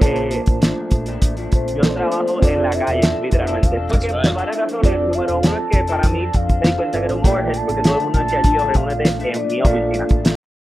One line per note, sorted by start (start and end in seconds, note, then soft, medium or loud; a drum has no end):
0.00 0.38 A#1 medium
0.00 0.60 A#2 medium
0.00 2.38 F3 medium
0.00 0.62 F3 medium
0.00 1.77 A#3 medium
0.00 10.35 D4 medium
0.00 0.63 D4 medium
0.00 1.78 F4 medium
0.00 0.63 A#4 medium
0.00 1.79 A5 medium
0.00 kick loud
0.00 closed hi-hat medium
0.04 1.80 C5 medium
0.16 closed hi-hat soft
0.31 closed hi-hat medium
0.46 0.71 A1 medium
0.46 kick medium
0.46 closed hi-hat medium
0.61 1.07 A#2 medium
0.61 1.07 F3 medium
0.61 1.07 A3 medium
0.61 1.07 D4 medium
0.61 snare loud
0.61 closed hi-hat loud
0.91 1.16 A#1 medium
0.91 kick medium
0.91 closed hi-hat medium
1.06 1.38 A#2 medium
1.06 1.38 F3 medium
1.06 1.37 A3 medium
1.06 1.36 D4 medium
1.06 closed hi-hat soft
1.22 1.46 A1 medium
1.22 kick medium
1.22 closed hi-hat medium
1.37 1.99 F3 soft
1.37 1.97 A3 soft
1.37 1.97 D4 soft
1.37 closed hi-hat soft
1.52 2.01 A#1 medium
1.52 2.46 C5 medium
1.52 kick medium
1.52 closed hi-hat medium
1.68 closed hi-hat soft
1.81 2.42 A#3 soft
1.81 2.40 F4 soft
1.81 2.42 A4 soft
1.81 1.89 C5 soft
1.81 snare loud
1.81 closed hi-hat medium
1.91 2.43 D5 medium
1.97 2.40 F3 soft
1.97 2.41 A3 soft
1.97 2.41 D4 medium
2.12 closed hi-hat medium
2.28 closed hi-hat soft
2.40 2.78 F1 medium
2.40 3.02 F3 medium
2.40 7.20 F3 medium
2.40 4.78 C4 medium
2.40 3.02 C4 medium
2.40 3.03 D4 medium
2.40 4.79 F4 medium
2.40 3.04 A4 medium
2.40 7.20 A4 medium
2.40 4.79 A4 medium
2.40 kick loud
2.40 closed hi-hat medium
2.45 4.80 D5 medium
2.45 2.76 D5 loud
2.72 3.34 E5 loud
2.72 closed hi-hat medium
2.87 3.12 E1 medium
2.87 closed hi-hat medium
3.02 3.48 F3 medium
3.02 3.47 C4 medium
3.02 3.47 D4 medium
3.02 3.46 A4 medium
3.02 snare loud
3.02 closed hi-hat loud
3.31 3.56 F1 loud
3.31 3.67 E5 loud
3.31 kick medium
3.31 closed hi-hat medium
3.47 3.78 F3 soft
3.47 3.78 C4 medium
3.47 3.77 D4 medium
3.47 3.76 A4 medium
3.47 closed hi-hat soft
3.63 3.87 E1 medium
3.63 4.54 F5 loud
3.63 kick medium
3.63 closed hi-hat loud
3.77 4.38 C4 soft
3.77 4.38 D4 soft
3.77 4.37 A4 medium
3.93 4.41 F1 medium
3.93 kick medium
3.93 closed hi-hat medium
4.09 closed hi-hat soft
4.24 snare medium
4.24 closed hi-hat medium
4.37 4.83 C4 soft
4.37 4.83 D4 soft
4.37 4.83 A4 medium
4.37 closed hi-hat soft
4.52 4.68 E5 loud
4.52 closed hi-hat medium
4.69 closed hi-hat soft
4.81 5.19 F1 medium
4.81 5.43 F3 medium
4.81 6.89 C4 medium
4.81 5.43 C4 medium
4.81 5.44 D4 medium
4.81 6.90 F4 medium
4.81 6.91 A4 medium
4.81 5.45 A4 medium
4.81 5.16 D5 loud
4.81 kick loud
4.81 closed hi-hat medium
4.86 6.91 D5 medium
5.13 5.46 F5 loud
5.13 closed hi-hat medium
5.28 5.53 E1 medium
5.28 closed hi-hat medium
5.43 5.89 F3 medium
5.43 5.88 C4 medium
5.43 5.88 D4 medium
5.43 5.87 A4 medium
5.43 6.37 A5 loud
5.43 snare loud
5.43 closed hi-hat medium
5.72 5.98 F1 medium
5.72 kick medium
5.72 closed hi-hat medium
5.87 6.19 F3 soft
5.87 6.19 C4 medium
5.87 6.18 D4 medium
5.87 6.17 A4 medium
5.87 closed hi-hat soft
6.03 6.28 F2 medium
6.03 kick medium
6.03 closed hi-hat loud
6.18 6.79 C4 soft
6.18 6.79 D4 soft
6.18 6.78 A4 soft
6.33 6.58 F2 medium
6.33 7.25 F5 loud
6.33 kick medium
6.33 closed hi-hat medium
6.49 kick medium
6.49 closed hi-hat soft
6.64 6.76 F1 medium
6.64 snare loud
6.64 closed hi-hat medium
6.78 7.25 C4 soft
6.78 7.24 D4 soft
6.78 7.24 A4 soft
6.93 7.06 G1 medium
6.93 7.24 C4 soft
6.93 7.22 F4 soft
6.93 7.24 A4 soft
6.93 7.25 D5 medium
6.93 closed hi-hat medium
7.09 7.21 A1 medium
7.09 closed hi-hat soft
7.22 7.60 A#1 loud
7.22 7.82 A#2 medium
7.22 10.35 F3 medium
7.22 7.84 F3 medium
7.22 7.85 A3 medium
7.22 9.60 A#3 medium
7.22 7.85 D4 medium
7.22 9.61 F4 medium
7.22 10.35 A4 medium
7.22 9.62 A4 medium
7.22 7.58 G5 loud
7.22 kick loud
7.22 closed hi-hat medium
7.27 9.63 D5 medium
7.54 8.15 A5 loud
7.54 closed hi-hat medium
7.69 7.93 A1 medium
7.69 closed hi-hat medium
7.83 8.29 A#2 medium
7.83 8.30 F3 medium
7.83 8.29 A3 medium
7.83 8.29 D4 medium
7.83 snare loud
7.83 closed hi-hat loud
8.00 closed hi-hat soft
8.14 8.38 A#1 medium
8.14 8.77 A5 loud
8.14 kick medium
8.14 closed hi-hat medium
8.28 8.61 A#2 medium
8.28 8.60 F3 medium
8.28 8.59 A3 medium
8.28 8.58 D4 medium
8.28 closed hi-hat soft
8.44 8.69 A1 medium
8.44 kick medium
8.44 closed hi-hat loud
8.59 9.21 F3 soft
8.59 9.20 A3 medium
8.59 9.19 D4 soft
8.59 closed hi-hat soft
8.74 9.23 A#1 medium
8.74 9.37 F5 loud
8.74 kick medium
8.74 closed hi-hat medium
8.90 closed hi-hat soft
9.05 snare loud
9.05 closed hi-hat medium
9.19 9.64 F3 soft
9.19 9.64 A3 soft
9.19 9.65 D4 medium
9.19 closed hi-hat soft
9.34 10.26 D5 medium
9.34 closed hi-hat medium
9.50 closed hi-hat soft
9.62 10.01 A#1 medium
9.62 10.23 A#2 medium
9.62 10.25 F3 medium
9.62 10.26 A3 medium
9.62 10.35 A#3 medium
9.62 10.26 D4 medium
9.62 10.35 F4 medium
9.62 10.35 A4 medium
9.62 kick loud
9.62 closed hi-hat medium
9.67 10.35 F5 medium
9.94 closed hi-hat medium
10.09 10.35 A1 medium
10.09 kick loud
10.09 closed hi-hat medium
10.24 10.35 A#2 medium
10.24 10.35 F3 medium
10.24 10.35 A3 medium
10.24 10.35 D4 medium
10.24 snare loud
10.24 closed hi-hat loud